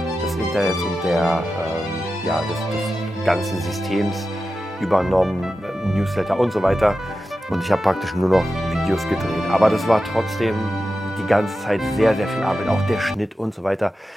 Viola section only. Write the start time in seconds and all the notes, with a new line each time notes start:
Already playing: G4
0.60 A4
1.43 B4
2.27 D5
2.70 C5
3.15 E4
5.43 C4
6.27 B3
7.09 D4
7.93 D4
8.34 E4
8.75 E4
9.17 D4
10.04 D4
10.47 D4
11.79 C4
12.02 C4
12.23 C4
12.45 C4
12.66 B3
12.86 B3
13.07 B3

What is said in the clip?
des Internets und der, ähm, ja, des, des ganzen Systems übernommen, äh, Newsletter und so weiter. Und ich habe praktisch nur noch Videos gedreht. Aber das war trotzdem die ganze Zeit sehr, sehr viel Arbeit, auch der Schnitt und so weiter.